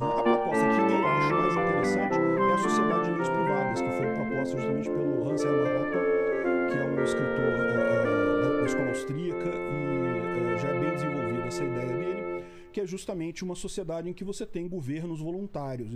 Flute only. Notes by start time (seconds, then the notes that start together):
0.00 A#5
0.26 G5
0.51 A5
0.92 A#5
1.03 C6
1.31 D6
1.57 F5
1.98 G5
2.11 A5
2.38 C6
2.66 D6
3.19 A#5
3.56 G5
3.75 F5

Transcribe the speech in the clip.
Né? A proposta que eu acho mais interessante é a Sociedade de Leis Privadas, que foi proposta justamente pelo Hans Hermann Hoppe, que é um escritor eh, eh, da, da escola austríaca e eh, já é bem desenvolvida essa ideia dele, que é justamente uma sociedade em que você tem governos voluntários.